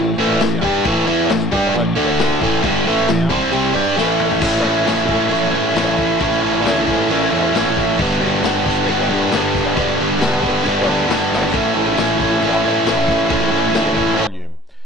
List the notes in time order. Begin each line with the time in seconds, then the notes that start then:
Already playing: A1 A2 E3
0.18 A1 A2 E3 A3
0.40 A1 A2 E3, snare, crash
0.62 G2 G3 D4 G4, kick
0.85 A1 A2 E3 A3, kick, crash
1.07 E2 E3 B3 E4
1.30 A1 A2 E3, snare, crash
1.51 G2 G3 D4 G4, kick
1.74 A1 A2 E3, crash
1.96 D2 D3 A3 D4
2.19 snare, crash
2.41 A1 A2 E3 A3, kick
2.62 G1 G2 D3 G3, kick, crash
2.85 A1 A2 E3 A3
3.08 A1 A2 E3, snare, crash
3.29 C2 C3 G3 C4, kick
3.51 C2 C3 G3 C4, crash
3.74 G2 G3 D4 G4
3.96 A1 A2 E3 A3, snare
4.20 mid tom
4.31 floor tom
4.39 A1 A2 E3 A3 C#4, kick, crash
4.44 E4
4.62 A1 C#4 E4
4.67 A3
4.85 A1 E3 A3 C#4, snare, crash
4.89 E4
5.07 A1 C#4 E4, kick
5.12 A3
5.29 A1 A2 E3 A3 C#4, crash
5.33 E4
5.51 A2 C#4 E4
5.56 A3
5.74 A1 E3 A3 C#4, snare, crash
5.79 E4
5.98 kick
6.18 A1 A2 E3 A3 C#4, kick, crash
6.23 E4
6.42 A1 C#4 E4
6.46 A3
6.62 D2 E3 A3 C#4, snare, crash
6.67 E4
6.86 A2 C#4 E4, kick
6.91 A3
7.08 A1 A2 E3 A3 C#4, crash
7.13 E4
7.31 E2 C#4 E4
7.35 A3
7.53 A1 E3 A3 C#4, snare, crash
7.58 E4
7.77 A1, kick
7.98 G1 G2 D3 G3 B3, kick, crash
8.02 D4
8.20 G1 B3 D4
8.25 G3
8.42 G1 D3 G3 B3, snare, crash
8.46 D4
8.64 G1 B3 D4, kick
8.69 G3
8.86 G1 G2 D3 G3, crash
8.90 B3 D4
9.09 G2 B3 D4
9.14 G3
9.31 G1 D3 G3 B3, snare, crash
9.36 D4
9.55 kick, snare
9.74 G1 G2 D3 G3, kick, crash
9.79 B3 D4
9.97 G1 B3 D4
10.02 G3
10.19 D3 G3 B3, snare, crash
10.23 B1 D4
10.41 G2 B3 D4, kick
10.46 G3
10.63 G1 G2 D3 G3 B3, crash
10.68 D4
10.86 D2 B3 D4
10.91 G3
11.07 G1 D3 G3 B3, snare, crash
11.12 D4
11.32 G1, snare
11.43 floor tom
11.52 A1 A2 E3 A3, kick, crash
11.56 C#4 E4
11.74 A1 C#4 E4
11.80 A3
11.96 A1 E3 A3 C#4, snare, crash
12.01 E4
12.20 A1 C#4 E4, kick
12.24 A3
12.41 A1 A2 E3 A3 C#4, crash
12.46 E4
12.64 A2 C#4 E4
12.69 A3
12.86 A1 E3 A3 C#4, snare, crash
12.91 E4
13.08 kick, snare
13.29 A1 A2 E3 A3 C#4, kick, crash
13.34 E4
13.52 A1 C#4 E4
13.57 A3
13.72 D2 E3 A3 C#4, snare, crash
13.77 E4
13.94 A2 C#4 E4, kick
13.99 A3
14.16 A1 A2 E3 A3 C#4, crash
14.21 E4